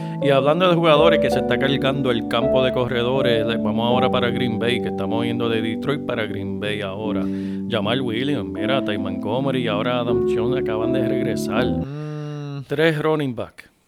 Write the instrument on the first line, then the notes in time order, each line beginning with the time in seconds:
grand piano
Already playing: A2 E3 C#4 E4 A4 C#5 A5
0.22 C#4 C#5
0.59 E3
0.95 D2 B4 D5
1.32 B2 B4 F#5
1.70 D3
2.07 D4
2.41 D2 A4 E5
2.77 A2
3.15 D3 D5
3.52 A3
3.90 G2 B4 G5
4.29 D3
4.67 G3
5.04 D4
5.44 B3
5.84 D3
6.25 G3
6.65 D3
7.03 G2 D4
7.43 G3
7.82 D3
8.21 G3
8.56 A2 E4
8.97 C4
9.34 E3
9.72 C4
10.08 D2 F#4
10.48 D3
10.81 E4
10.85 A2
11.22 D3
11.56 E2 C4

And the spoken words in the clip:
Y hablando de jugadores que se está cargando el campo de corredores, vamos ahora para Green Bay, que estamos yendo de Detroit para Green Bay ahora. Jamal Williams, mira, Ty Montgomery y ahora Adam Jones acaban de regresar. Mm, Tres running back